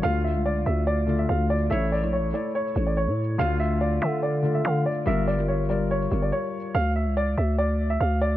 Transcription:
<<
  \new Staff \with { instrumentName = "Grand piano" } { \time 4/4 \key d \minor \tempo 4 = 143 f''8 e''8 d''8 e''8 d''8. e''16 f''8 d''8 | e''8 d''8 cis''8 d''8 cis''8. d''16 cis''4 | f''8 e''8 d''8 e''8 d''8. e''16 f''8 d''8 | e''8 d''8 cis''8 d''8 cis''8. d''16 cis''4 |
f''8 e''8 d''8 e''8 d''8. e''16 f''8 d''8 | }
  \new Staff \with { instrumentName = "Felt piano" } { \time 4/4 \key d \minor <d a f'>4. r4 <d a f'>4 r8 | <a e' cis''>8 r16 <a e' cis''>8 r16 <a e' cis''>8. r16 <a e' cis''>4 r8 | <d a f'>4. r4 <d a f'>4 r8 | <g f' bes'>8 r16 <g f' bes'>8 r16 <g f' bes'>8. r16 <g f' bes'>4 r8 |
r1 | }
  \new Staff \with { instrumentName = "808-style bass" } { \clef bass \time 4/4 \key d \minor d,8. cis,8. d,4. d,4 | a,,8. bes,,16. a,,16. r4 a,,8. a,8. | d,4. d4. d8 r8 | g,,2~ g,,8 g,,8 r4 |
d,8. cis,8. d,4. d,4 | }
>>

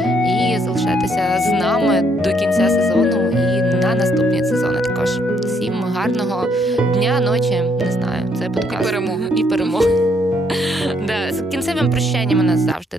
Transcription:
<<
  \new Staff \with { instrumentName = "Flute" } { \time 3/4 \key b \major \tempo 4 = 58 fis''8. gis''16 fis''8 e''16 r16 dis''8. cis''16 | cis''4 b'4 r4 | r2. | r2. | }
  \new Staff \with { instrumentName = "Nylon-string guitar" } { \time 3/4 \key b \major << { r2. | r2. | b'4 dis''8. e''16 dis''4 | ais'2~ ais'8 r8 | } \\ { \tuplet 3/2 { b,8 fis8 <fis dis'>8 e,8 gis8 <gis cis'>8 fis,8 ais8 <ais e'>8 } | \tuplet 3/2 { b,8 fis8 dis'8 b8 fis8 gis8 fis8 b8 b'8 } | b,8 b8 fis8 dis'8 fis'8 dis'8 | fis,8 cis8 fis8 e'8 b,8 <fis dis'>8 | } >> }
>>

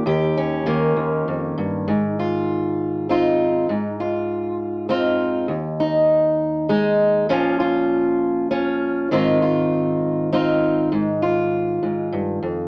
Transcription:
\new Staff \with { instrumentName = "Steel-string acoustic guitar" } { \time 6/8 \key aes \major \tempo 4. = 66 << { g'8 des'8 bes2 | r8 f'4. <c' ees' f'>4 | r8 f'4. <c' ees' f'>4 | r8 ees'4. <aes ees'>4 |
<f des' f'>8 f'4. <des' f'>4 | <ees c' ees' f'>8 f'4. <c' ees' f'>4 | r8 f'2~ f'8 | } \\ { <ees, ees>4 ees8 ees,8 f,8 g,8 | aes,2. | aes,2. | ees,2. |
bes,2. | aes,2. | aes,4. aes,8 g,8 f,8 | } >> }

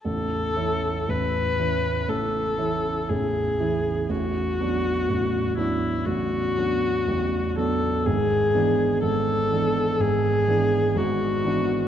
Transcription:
<<
  \new Staff \with { instrumentName = "Viola" } { \time 4/4 \key a \major \tempo 4 = 61 a'4 b'4 a'4 gis'4 | fis'4. e'8 fis'4. a'8 | gis'4 a'4 gis'4 fis'4 | }
  \new Staff \with { instrumentName = "Grand piano" } { \clef bass \time 4/4 \key a \major <a,,, a,,>8 <e cis' e'>8 <a,,, a,,>8 <e cis' e'>8 <a,,, a,,>8 <e cis' e'>8 <a,,, a,,>8 <e cis' e'>8 | <a,,, a,,>8 <fis b d'>8 <a,,, a,,>8 <fis b d'>8 <a,,, a,,>8 <fis b d'>8 <a,,, a,,>8 <fis b d'>8 | <gis,, gis,>8 <e b d'>8 <gis,, gis,>8 <e b d'>8 <gis,, gis,>8 <e b d'>8 <gis,, gis,>8 <e b d'>8 | }
>>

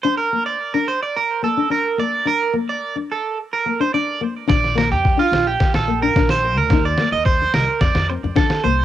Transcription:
<<
  \new Staff \with { instrumentName = "Clean electric guitar" } { \time 4/4 \key bes \major \tempo 4 = 108 c''16 bes'8 d''8 bes'16 c''16 d''16 bes'8 a'8 bes'8 d''8 | bes'8 r16 d''8 r16 a'8 r16 bes'8 c''16 d''8 r8 | d''8 bes'16 g'8 f'8 g'8 a'8 bes'8 c''8 bes'16~ | bes'16 d''8 ees''16 c''8 bes'8 d''8 r8 a'8 c''8 | }
  \new Staff \with { instrumentName = "Nylon-string guitar" } { \time 4/4 \key bes \major d'8 bes8 r16 d'8 r8. bes16 d'16 d'8 bes8 | d'8 bes8 r16 d'8 r8. bes16 d'16 d'8 bes8 | d'8 bes8 r16 d'8 r8. bes16 d'16 d'8 r8 | ees'8 bes8 r4. c'16 r16 d'8 bes8 | }
  \new Staff \with { instrumentName = "Upright bass" } { \clef bass \time 4/4 \key bes \major r1 | r1 | bes,,8. f,8 r16 bes,,8 r16 bes,,8. bes,,8. d,16 | ees,8 r16 ees,8. c,16 r16 f,16 f,8 f,8 r16 c,8 | }
  \new DrumStaff \with { instrumentName = "Drums" } \drummode { \time 4/4 r4 r4 r4 r4 | r4 r4 r4 r4 | <bd sn>16 sn16 sn8 <bd sn>8 sn8 <bd sn>16 sn8. <bd sn>16 sn8. | <bd sn>8 sn8 <bd sn>8 sn8 <bd sn>16 sn8. <bd sn>16 sn8. | }
>>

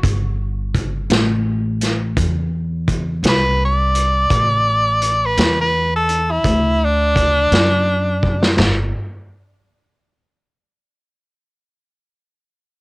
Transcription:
<<
  \new Staff \with { instrumentName = "Tenor saxophone" } { \time 12/8 \key d \mixolydian \tempo 4. = 56 r1 r8 b'8 d''4~ | d''4~ d''16 b'8 b'8 a'8 e'8. d'2~ d'8 | r1. | }
  \new Staff \with { instrumentName = "Upright bass" } { \clef bass \time 12/8 \key d \mixolydian g,,4. a,,4. e,4. c,4. | a,,4. e,4. d,4. fis,4. | g,,8 r1 r4. | }
  \new DrumStaff \with { instrumentName = "Drums" } \drummode { \time 12/8 <hh bd>4 <hh bd>8 <hh sn>4 <hh sn>8 <hh bd>4 <hh bd>8 <hh sn>4 hh8 | <hh bd>4 hh8 <hh sn>4 hh8 <hh bd>4 <hh bd>8 <hh sn>4 bd16 sn16 | <cymc sn tomfh>4. r4. r4. r4. | }
>>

